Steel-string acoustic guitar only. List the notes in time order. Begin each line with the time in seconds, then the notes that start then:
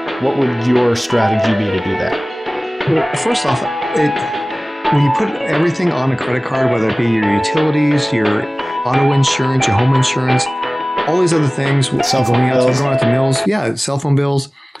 0.05 E3 G#3 B3 E4
0.23 E3 G#3 B3 E4
0.41 E2 B2 E3 G#3 B3 E4
0.58 E3 G#3 B3 E4
0.75 E3 G#3 B3 E4
0.92 E3 G#3 B3 E4
1.09 E2 B2 E3 G#3 B3 E4
1.26 E3 G#3 B3 E4
1.43 E3 G#3 B3 E4
1.60 E3 G#3 B3 E4
1.77 B2 D#3 A3 B3 F#4
1.94 A3 B3 F#4
2.11 D#3 A3 B3 F#4
2.28 A3 B3 F#4
2.45 B2 D#3 A3 B3 F#4
2.62 A3 B3 F#4
2.79 D#3 A3 B3 F#4
2.95 A3 B3 F#4
3.13 E2 B2 E3 G#3 B3 E4
3.30 E3 G#3 B3 E4
3.47 E3 G#3 B3 E4
3.64 E3 G#3 B3 E4
3.81 E2 B2 E3 G#3 B3 E4
3.98 E3 G#3 B3 E4
4.15 E3 G#3 B3 E4
4.32 E3 G#3 B3 E4
4.49 A2 E3 A3 C#4 E4
4.66 A3 C#4 E4
4.84 E3 A3 C#4 E4
5.01 A3 C#4 E4
5.18 A2 E3 A3 C#4 E4
5.35 A3 C#4 E4
5.52 E3 A3 C#4 E4
5.69 A3 C#4 E4
5.86 E2 B2 E3 G#3 B3 E4
6.03 E3 G#3 B3 E4
6.20 E3 G#3 B3 E4
6.37 E3 G#3 B3 E4
6.53 E2 B2 E3 G#3 B3 E4
6.71 E3 G#3 B3 E4
6.88 E3 G#3 B3 E4
7.05 E3 G#3 B3 E4
7.23 A2 E3 A3 C#4 E4
7.39 A3 C#4 E4
7.56 E3 A3 C#4 E4
7.74 A3 C#4 E4
7.90 A2 E3 A3 C#4 E4
8.08 A3 C#4 E4
8.24 E3 A3 C#4 E4
8.42 A3 C#4 E4
8.59 E2 B2 E3 G#3 B3 E4
8.75 E3 G#3 B3 E4
8.92 E3 G#3 B3 E4
9.09 E3 G#3 B3 E4
9.26 E2 B2 E3 G#3 B3 E4
9.43 E3 G#3 B3 E4
9.60 E3 G#3 B3 E4
9.77 E3 G#3 B3 E4
9.94 E2 B2 E3 G#3 B3 E4
10.11 E3 G#3 B3 E4
10.28 E3 G#3 B3 E4
10.45 E3 G#3 B3 E4
10.62 E2 B2 E3 G#3 B3 E4
10.79 E3 G#3 B3 E4
10.96 E3 G#3 B3 E4
11.13 E3 G#3 B3 E4
11.31 E2 B2 E3 G#3 B3 E4
11.48 E3 G#3 B3 E4
11.65 E3 G#3 B3 E4
11.82 E3 G#3 B3 E4
11.99 E2 B2 E3 G#3 B3 E4
12.16 E3 G#3 B3 E4
12.33 E3 G#3 B3 E4
12.50 E3 G#3 B3 E4
12.68 E2 B2 E3 G#3 B3 E4
12.84 E3 G#3 B3 E4
13.01 E3 G#3 B3 E4
13.18 E3 G#3 B3 E4
13.35 E2 B2 E3 G#3 B3 E4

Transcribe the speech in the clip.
what would your strategy be to do that? Well, first off, it when you put everything on a credit card, whether it be your utilities, your auto insurance, your home insurance, all these other things, cell going out bills. to going out to mills, yeah, cell phone bills,